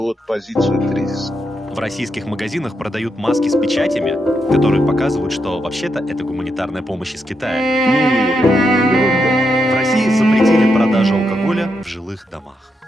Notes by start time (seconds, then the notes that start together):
0.55 C2 G2 C4 E4 B4
3.27 D4 B4
3.52 E4 C5
3.76 D5
4.01 G4 E5
4.26 E4 C5
4.49 D2 D3 C4 F4 G4
7.46 C4
8.43 C2 G2 C3 B3 E4 B4
8.94 C4
9.93 A3
10.40 C4 E4 A#4
10.48 B4
10.92 G3